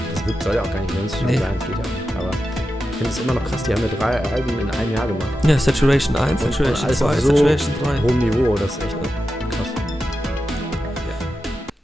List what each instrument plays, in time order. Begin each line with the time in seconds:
Already playing: analog synth pad E3 E4 G#4 B4, synth pluck E4 G#4 B4 E5
0.05 synth arpeggio sound G#5
0.16 fm bass E2, synth pluck E4 G#4 B4 E5, kick, closed hi-hat
0.28 synth arpeggio sound G#6
0.40 fm bass E2, synth pluck E4 G#4 B4 E5, synth arpeggio sound B5, kick, closed hi-hat
0.52 synth arpeggio sound G#5
0.64 fm bass E2, synth pluck E4 G#4 B4 E5, synth arpeggio sound E5, kick, closed hi-hat
0.76 synth arpeggio sound G#4
0.88 fm bass E2, synth arpeggio sound B3, synth pluck E4 G#4 B4 E5, snare, closed hi-hat
1.00 synth arpeggio sound G#3
1.12 fm bass G#1, synth arpeggio sound E3, synth pluck E4 G#4 B4 E5, closed hi-hat
1.24 synth arpeggio sound G#3
1.36 fm bass A1, synth arpeggio sound E3, analog synth pad A3 B3, synth pluck E4 A4 B4 E5, kick, closed hi-hat
1.48 fm bass A1, synth arpeggio sound A3
1.60 synth arpeggio sound B3, synth pluck E4 A4 B4 E5, closed hi-hat, cowbell
1.73 fm bass A1, synth arpeggio sound A4
1.84 fm bass A1, synth pluck E4 A4 B4 E5, snare, closed hi-hat
1.96 synth arpeggio sound A5
2.08 fm bass A1, synth pluck E4 A4 B4 E5, kick, closed hi-hat, mid tom, cowbell
2.20 synth arpeggio sound A6
2.32 fm bass A1, synth pluck E4 A4 B4 E5, synth arpeggio sound B5, kick, closed hi-hat
2.44 synth arpeggio sound A5
2.56 fm bass A1, synth pluck E4 A4 B4 E5, synth arpeggio sound E5, kick, closed hi-hat
2.69 synth arpeggio sound A4
2.80 fm bass A1, synth arpeggio sound B3, synth pluck E4 A4 B4 D#5, snare, closed hi-hat
2.93 synth arpeggio sound A3, snare
3.04 fm bass A1, synth arpeggio sound E3, synth pluck E4 A4 B4 E5, snare, closed hi-hat
3.16 synth arpeggio sound A3, snare
3.28 fm bass C2, analog synth pad C3 C4 G4, synth arpeggio sound E3, synth pluck E4 G4 C5 E5, kick, closed hi-hat
3.40 fm bass C2, synth arpeggio sound G3
3.52 synth arpeggio sound C4, synth pluck E4 G4 C5 E5, closed hi-hat, mid tom
3.64 fm bass C2, synth arpeggio sound G4
3.76 fm bass C2, synth pluck E4 G4 C5 E5, snare, closed hi-hat
3.89 synth arpeggio sound G5
4.00 fm bass C2, synth pluck E4 G4 C5 E5, kick, closed hi-hat
4.13 synth arpeggio sound G6
4.24 fm bass C2, synth pluck E4 G4 C5 E5, synth arpeggio sound C6, kick, closed hi-hat
4.37 synth arpeggio sound G5
4.48 fm bass C2, synth pluck E4 G4 C5 E5, synth arpeggio sound E5, kick, closed hi-hat
4.61 synth arpeggio sound G4
4.72 fm bass C2, synth arpeggio sound C4, synth pluck E4 G4 C5 E5, snare, closed hi-hat
4.85 synth arpeggio sound G3
4.96 fm bass B1, synth arpeggio sound E3, synth pluck E4 G4 C5 G5, closed hi-hat
5.09 synth arpeggio sound G3
5.21 fm bass C2, synth arpeggio sound E3, synth pluck E4 G4 C5 E5, analog synth pad A4, kick, closed hi-hat
5.32 fm bass C2, synth arpeggio sound G3
5.44 synth arpeggio sound C4, synth pluck E4 G4 C5 E5, closed hi-hat, mid tom
5.57 fm bass C2, synth arpeggio sound G4
5.68 fm bass C2, synth pluck E4 G4 C5 E5, snare, closed hi-hat
5.81 synth arpeggio sound G5
5.92 fm bass C2, synth pluck E4 G4 C5 G5, kick, closed hi-hat
6.05 synth arpeggio sound G6
6.17 fm bass C2, synth pluck E4 G4 C5 E5, synth arpeggio sound C6, kick, closed hi-hat
6.29 synth arpeggio sound G5
6.40 fm bass C2, synth pluck E4 G4 C5 E5, synth arpeggio sound E5, kick, closed hi-hat
6.52 synth arpeggio sound G4
6.64 fm bass C2, synth arpeggio sound C4, synth pluck E4 G4 C5 E5, snare, closed hi-hat
6.76 synth arpeggio sound G3
6.88 fm bass D2, synth arpeggio sound E3, synth pluck E4 G4 C5 E5, closed hi-hat
7.00 synth arpeggio sound G3
7.12 fm bass E2, synth arpeggio sound E3, analog synth pad E3 E4 G#4 B4, synth pluck E4 G#4 B4 E5, kick, closed hi-hat
7.24 fm bass E2, synth arpeggio sound G#3
7.36 synth arpeggio sound B3, synth pluck E4 G#4 B4 F#5, closed hi-hat, mid tom
7.48 fm bass E2, synth arpeggio sound G#4
7.60 fm bass E2, synth pluck E4 G#4 B4 E5, snare, closed hi-hat
7.72 synth arpeggio sound G#5
7.84 fm bass E2, synth pluck E4 G#4 B4 D#5, kick, closed hi-hat
7.96 synth arpeggio sound G#6
8.08 fm bass E2, synth pluck E4 G#4 B4 E5, synth arpeggio sound B5, kick, closed hi-hat
8.21 synth arpeggio sound G#5
8.32 fm bass E2, synth pluck E4 G#4 B4 D#5, synth arpeggio sound E5, kick, closed hi-hat
8.45 synth arpeggio sound G#4
8.56 fm bass E2, synth arpeggio sound B3, synth pluck E4 G#4 B4 E5, snare, closed hi-hat
8.69 synth arpeggio sound G#3
8.80 fm bass G#1, synth arpeggio sound E3, synth pluck E4 G#4 B4 E5, closed hi-hat
8.93 synth arpeggio sound G#3
9.04 fm bass A1, synth arpeggio sound E3, analog synth pad A3 B3, synth pluck E4 A4 B4 E5, kick, closed hi-hat
9.16 fm bass A1, synth arpeggio sound A3
9.28 synth arpeggio sound B3, synth pluck E4 A4 B4 E5, closed hi-hat, cowbell
9.40 fm bass A1, synth arpeggio sound A4
9.52 fm bass A1, synth pluck E4 A4 B4 E5, snare, closed hi-hat
9.65 synth arpeggio sound A5
9.76 fm bass A1, synth pluck E4 A4 B4 E5, kick, closed hi-hat, mid tom, cowbell
9.88 synth arpeggio sound A6
10.00 fm bass E1, analog synth pad E3 G#4 B4, synth pluck E4 G#4 B4 E5, synth arpeggio sound B5, kick, closed hi-hat
10.13 synth arpeggio sound G#5
10.24 fm bass E1, synth pluck E4 G#4 B4 C#5, synth arpeggio sound E5, kick, closed hi-hat
10.37 synth arpeggio sound G#4
10.48 fm bass E1, synth arpeggio sound B3, synth pluck E4 G#4 B4 F#5, snare, closed hi-hat
10.61 synth arpeggio sound G#3
10.72 fm bass F#1, synth arpeggio sound E3, synth pluck E4 G#4 B4 E5, kick, closed hi-hat, mid tom
10.85 synth arpeggio sound G#3
10.96 fm bass E1, synth pluck E4 G#4 B4 E5, kick, closed hi-hat
11.20 fm bass E2, synth pluck E4 G#4 B4 E5, closed hi-hat, mid tom
11.44 fm bass E1, synth pluck E4 G#4 B4 E5, snare, closed hi-hat